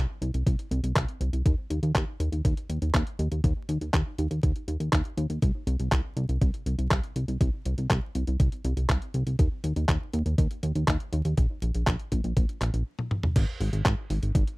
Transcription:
0.22 analog synth bass C2, closed hi-hat
0.34 analog synth bass C2, closed hi-hat
0.46 analog synth bass C2, kick, closed hi-hat
0.59 closed hi-hat
0.71 analog synth bass C2, closed hi-hat
0.83 analog synth bass C2, closed hi-hat
0.96 analog synth bass C2, kick, clap, closed hi-hat
1.09 closed hi-hat
1.21 analog synth bass C2, closed hi-hat
1.33 analog synth bass C2, closed hi-hat
1.46 analog synth bass D#2, kick, closed hi-hat
1.70 analog synth bass D#2, closed hi-hat
1.83 analog synth bass D#2, closed hi-hat
1.95 analog synth bass D#2, kick, clap, closed hi-hat
2.20 analog synth bass D#2, closed hi-hat
2.32 analog synth bass D#2, closed hi-hat
2.45 analog synth bass D#2, kick, closed hi-hat
2.57 closed hi-hat
2.69 analog synth bass D#2, closed hi-hat
2.82 analog synth bass D#2, closed hi-hat
2.94 analog synth bass D#2, kick, clap, closed hi-hat
3.07 closed hi-hat
3.19 analog synth bass D#2, closed hi-hat
3.31 analog synth bass D#2, closed hi-hat
3.44 analog synth bass D#2, kick, closed hi-hat
3.69 analog synth bass D#2, closed hi-hat
3.81 analog synth bass D#2, closed hi-hat
3.94 analog synth bass D#2, kick, clap, closed hi-hat
4.18 analog synth bass D#2, closed hi-hat
4.31 analog synth bass D#2, closed hi-hat
4.43 analog synth bass D#2, kick, closed hi-hat
4.56 closed hi-hat
4.68 analog synth bass D#2, closed hi-hat
4.80 analog synth bass D#2, closed hi-hat
4.93 analog synth bass D#2, kick, clap, closed hi-hat
5.05 closed hi-hat
5.17 analog synth bass D#2, closed hi-hat
5.30 analog synth bass D#2, closed hi-hat
5.42 analog synth bass C2, kick, closed hi-hat
5.67 analog synth bass C2, closed hi-hat
5.79 analog synth bass C2, closed hi-hat
5.92 analog synth bass C2, kick, clap, closed hi-hat
6.16 analog synth bass C2, closed hi-hat
6.29 analog synth bass C2, closed hi-hat
6.41 analog synth bass C2, kick, closed hi-hat
6.54 closed hi-hat
6.66 analog synth bass C2, closed hi-hat
6.79 analog synth bass C2, closed hi-hat
6.91 analog synth bass C2, kick, clap, closed hi-hat
7.04 closed hi-hat
7.16 analog synth bass C2, closed hi-hat
7.28 analog synth bass C2, closed hi-hat
7.41 analog synth bass C2, kick, closed hi-hat
7.65 analog synth bass C2, closed hi-hat
7.78 analog synth bass C2, closed hi-hat
7.90 analog synth bass C2, kick, clap, closed hi-hat
8.15 analog synth bass C2, closed hi-hat
8.27 analog synth bass C2, closed hi-hat
8.40 analog synth bass C2, kick, closed hi-hat
8.52 closed hi-hat
8.65 analog synth bass C2, closed hi-hat
8.77 analog synth bass C2, closed hi-hat
8.89 analog synth bass C2, kick, clap, closed hi-hat
9.02 closed hi-hat
9.14 analog synth bass C2, closed hi-hat
9.27 analog synth bass C2, closed hi-hat
9.39 analog synth bass D#2, kick, closed hi-hat
9.64 analog synth bass D#2, closed hi-hat
9.76 analog synth bass D#2, closed hi-hat
9.89 analog synth bass D#2, kick, clap, closed hi-hat
10.13 analog synth bass D#2, closed hi-hat
10.26 analog synth bass D#2, closed hi-hat
10.38 analog synth bass D#2, kick, closed hi-hat
10.51 closed hi-hat
10.63 analog synth bass D#2, closed hi-hat
10.75 analog synth bass D#2, closed hi-hat
10.88 analog synth bass D#2, kick, clap, closed hi-hat
11.00 closed hi-hat
11.13 analog synth bass D#2, closed hi-hat
11.25 analog synth bass D#2, closed hi-hat
11.37 analog synth bass A#1, kick, closed hi-hat
11.62 analog synth bass A#1, closed hi-hat
11.75 analog synth bass A#1, closed hi-hat
11.87 analog synth bass A#1, kick, clap, closed hi-hat
11.99 closed hi-hat
12.12 analog synth bass A#1, kick, closed hi-hat
12.24 analog synth bass A#1, closed hi-hat
12.37 analog synth bass A#1, kick, closed hi-hat
12.49 closed hi-hat
12.61 analog synth bass A#1, clap, closed hi-hat
12.74 analog synth bass A#1, closed hi-hat
12.99 high tom
13.11 mid tom
13.23 mid tom
13.36 analog synth bass G#1, kick, closed hi-hat, crash
13.60 analog synth bass G#1, open hi-hat
13.73 analog synth bass G#1, closed hi-hat
13.85 analog synth bass G#1, kick, clap, closed hi-hat
14.10 analog synth bass G#1, open hi-hat
14.22 analog synth bass G#1, closed hi-hat
14.35 analog synth bass G#1, kick, closed hi-hat
14.47 closed hi-hat

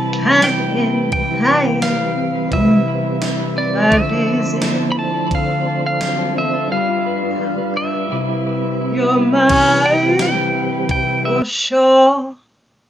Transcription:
Already playing: clean electric guitar C3 E3 G3 C4 E4 B4, tonewheel organ E3 G3 C4 B4, pedal steel guitar A5
0.08 clean electric guitar B4
0.25 clean electric guitar C4
0.42 clean electric guitar E4, pedal steel guitar G5, snare, ride, tambourine
0.60 clean electric guitar B4
0.76 clean electric guitar G3 C4 E4 B4
0.95 clean electric guitar B4
1.10 clean electric guitar C3 E3 G3 C4, pedal steel guitar G5, kick, ride
1.16 clean electric guitar B4
1.31 clean electric guitar E4
1.47 clean electric guitar B4
1.65 clean electric guitar C4
1.82 pedal steel guitar F5, snare, ride, tambourine
1.99 clean electric guitar B4
2.17 clean electric guitar C4
2.35 clean electric guitar B4
2.50 clean electric guitar C3 G3 C4 E4 B4, pedal steel guitar E5, kick, ride
2.69 clean electric guitar E4
2.87 clean electric guitar B4
3.04 clean electric guitar C4
3.21 clean electric guitar E4, snare, ride, tambourine
3.39 clean electric guitar B4
3.55 clean electric guitar G3 C4 E4 B4, pedal steel guitar D5
3.74 clean electric guitar B4
3.90 clean electric guitar D3 F3 A3 C4, tonewheel organ F3 C4 D4 C5, pedal steel guitar E5, kick, ride
3.95 clean electric guitar E4 A4
4.10 clean electric guitar E4
4.26 clean electric guitar A4
4.44 clean electric guitar C4
4.62 clean electric guitar E4, snare, ride, tambourine
4.79 clean electric guitar A4
4.92 pedal steel guitar B5
4.97 clean electric guitar C4, pedal steel guitar A5
5.14 clean electric guitar A4
5.30 clean electric guitar D3 A3 C4 A4, kick, ride
5.35 pedal steel guitar F5
5.66 clean electric guitar A4
5.83 clean electric guitar C4, pedal steel guitar F5
6.01 snare, ride, tambourine
6.18 clean electric guitar A4
6.34 clean electric guitar A3 C4 E4 A4
6.38 pedal steel guitar E5
6.54 clean electric guitar A4
6.68 clean electric guitar G3 D4 F4, tonewheel organ G3 F4 B4
6.72 clean electric guitar B4, pedal steel guitar F5
6.89 clean electric guitar F4
7.06 clean electric guitar B4
7.23 clean electric guitar D4
7.41 clean electric guitar F4
7.58 clean electric guitar B4
7.76 clean electric guitar D4, pedal steel guitar E5
7.94 clean electric guitar B4
8.08 clean electric guitar C3 G3 C4 E4 B4, tonewheel organ G3 C4 E4
8.29 clean electric guitar E4
8.46 clean electric guitar B4
8.64 clean electric guitar C4
8.81 clean electric guitar E4
8.98 clean electric guitar B4
9.14 clean electric guitar G3 C4 E4 B4
9.33 clean electric guitar B4
9.48 clean electric guitar C3 E3 G3 C4, tonewheel organ G3 C4 G4 B4, kick, crash, ride
9.52 clean electric guitar E4 B4
9.68 clean electric guitar E4
9.85 clean electric guitar B4, pedal steel guitar G5
10.03 clean electric guitar C4
10.19 clean electric guitar E4, pedal steel guitar G5, snare, ride, tambourine
10.37 clean electric guitar B4
10.54 clean electric guitar C4
10.71 clean electric guitar B4
10.88 clean electric guitar C3 G3 C4 E4 B4, pedal steel guitar G5, kick, ride
11.07 clean electric guitar E4
11.24 clean electric guitar B4, pedal steel guitar E5

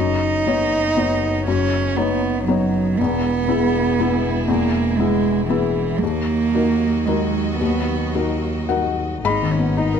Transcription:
Already playing: double bass F#1, felt piano F#2, string section B3 D#4 C#5, cello D#4
0.47 felt piano B3 D#4 C#5
0.97 felt piano B3 D#4 C#5
1.47 felt piano F#2, cello C#4
1.97 felt piano B3 D#4 C#5, cello B3
2.45 cello F#3, felt piano B3 D#4 C#5
2.98 double bass E1, felt piano E2, string section G#3 E4 G#4, cello B3
3.48 felt piano B3 E4 G#4
4.00 felt piano B3 E4 G#4
4.48 felt piano E2, cello A#3
4.98 cello G#3, felt piano B3 E4 G#4
5.47 cello E3, felt piano B3 E4 G#4
6.00 double bass D#2, felt piano D#2, string section F#3 F#4 D#5, cello A#3
6.55 felt piano D#4 F#4 A#4
7.05 cello G#3, felt piano D#4 F#4 A#4
7.57 felt piano D#2, cello B3
8.14 cello A#3, felt piano D#4 F#4 A#4
8.69 felt piano D#4 F#4 A#4 F#5
9.24 double bass G#1, felt piano G#2 B5, string section B3 D#4 D#5, cello D#4
9.43 felt piano D#3
9.52 cello C#4
9.59 felt piano B3
9.77 felt piano D#4, cello D#4
9.94 felt piano A#4

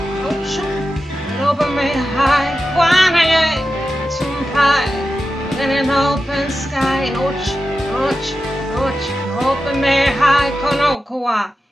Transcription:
Already playing: overdriven electric guitar G2 D3 G3 B3 D4 E4, transistor combo organ G4, string machine E5 A5 B5
0.00 fingered electric bass G1
0.14 overdriven electric guitar G3 B3 D4 E4, snare
0.29 fingered electric bass G1, overdriven electric guitar G2 D3 G3 B3 D4 E4, snare, ride
0.47 snare
0.62 fingered electric bass G1, overdriven electric guitar G3 B3 D4 E4, ride
0.79 muted overdriven electric guitar stroke, snare
0.96 fingered electric bass D2, kick, ride
1.10 overdriven electric guitar G3 B3 D4 E4, snare
1.27 fingered electric bass G2, overdriven electric guitar G3 B3 D4 E4, ride
1.45 muted overdriven electric guitar stroke
1.60 fingered electric bass E1, overdriven electric guitar G2 D3 G3 B3 D4 E4, transistor combo organ B4, snare, ride
1.77 overdriven electric guitar G3 B3 D4 E4
1.92 fingered electric bass B1, ride
2.09 overdriven electric guitar G3 B3 D4 E4
2.25 fingered electric bass D1, overdriven electric guitar D2 A2 D3 G3, string machine D5 A5, transistor combo organ F#5, kick, tambourine, crash
2.29 overdriven electric guitar C4
2.58 fingered electric bass D1, kick, ride, tambourine
2.74 overdriven electric guitar D3 G3 C4
2.90 fingered electric bass D1, overdriven electric guitar D2 A2 D3 G3 C4, transistor combo organ E5, snare, ride, tambourine
3.22 fingered electric bass D1, overdriven electric guitar A2 D3 G3 C4, ride, tambourine
3.41 muted overdriven electric guitar stroke
3.56 fingered electric bass A1, transistor combo organ C5, kick, ride, tambourine
3.72 overdriven electric guitar D3 G3 C4
3.88 fingered electric bass D2, overdriven electric guitar A2 D3 G3 C4, ride, tambourine
4.05 muted overdriven electric guitar stroke
4.20 fingered electric bass C2, overdriven electric guitar D2 A2 D3 G3 C4, transistor combo organ B4, snare, ride, tambourine
4.36 overdriven electric guitar D3 G3 C4
4.53 fingered electric bass G1, transistor combo organ A4, ride
4.69 overdriven electric guitar D3 G3 C4
4.86 fingered electric bass D1, overdriven electric guitar D2 A2 D3 G3 C4, transistor combo organ G4, kick, ride, tambourine
5.19 fingered electric bass D1, transistor combo organ A4, kick, ride, tambourine
5.36 overdriven electric guitar D3 G3 C4
5.50 fingered electric bass D1, overdriven electric guitar D2 A2 D3 G3 C4, snare, ride, tambourine
5.68 snare
5.83 fingered electric bass D1, overdriven electric guitar A2 D3 G3 C4, ride, tambourine
6.01 muted overdriven electric guitar stroke
6.16 fingered electric bass A1, kick, ride, tambourine
6.32 overdriven electric guitar D3 G3 C4, snare
6.47 fingered electric bass D2, overdriven electric guitar A2 D3 G3 C4, ride, tambourine
6.65 muted overdriven electric guitar stroke, snare
6.80 fingered electric bass C2, overdriven electric guitar D2 A2 D3 G3 C4, transistor combo organ F#4, snare, ride, tambourine
6.98 overdriven electric guitar D3 G3 C4
7.13 fingered electric bass G1, ride
7.30 overdriven electric guitar D3 G3 C4
7.45 fingered electric bass G1, overdriven electric guitar G2 D3 G3 B3 D4 E4, transistor combo organ G4, string machine E5 G5 B5, kick, ride, tambourine
7.78 fingered electric bass G1, kick, ride, tambourine
7.94 overdriven electric guitar G3 B3 D4 E4
8.10 fingered electric bass G1, overdriven electric guitar G2 D3 G3 B3 D4 E4, transistor combo organ A4, snare, ride, tambourine
8.42 fingered electric bass G1, overdriven electric guitar G3 B3 D4 E4, ride, tambourine
8.60 muted overdriven electric guitar stroke, snare
8.76 fingered electric bass D2, transistor combo organ B4, kick, ride, tambourine
8.91 overdriven electric guitar G3 B3 D4 E4
9.07 fingered electric bass G2, overdriven electric guitar G3 B3 D4 E4, ride, tambourine
9.23 muted overdriven electric guitar stroke
9.39 fingered electric bass E1, overdriven electric guitar G2 D3 G3 B3 D4 E4, snare, ride, tambourine
9.54 overdriven electric guitar G3 B3 D4 E4
9.73 fingered electric bass B1, ride
9.88 overdriven electric guitar G3 B3 D4 E4
10.04 fingered electric bass G1, overdriven electric guitar G2 D3 G3 B3 D4 E4, kick, ride, tambourine
10.08 string machine F#5
10.38 fingered electric bass G1, kick, ride, tambourine
10.54 overdriven electric guitar G3 B3 D4 E4
10.69 fingered electric bass G1, overdriven electric guitar G2 D3 G3 B3 D4 E4, snare, ride, tambourine
10.87 snare

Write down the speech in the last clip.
no chum. It open me high. Quana, tumpai. In an open sky, no ch, no ch, no ch. Open me high, konokua.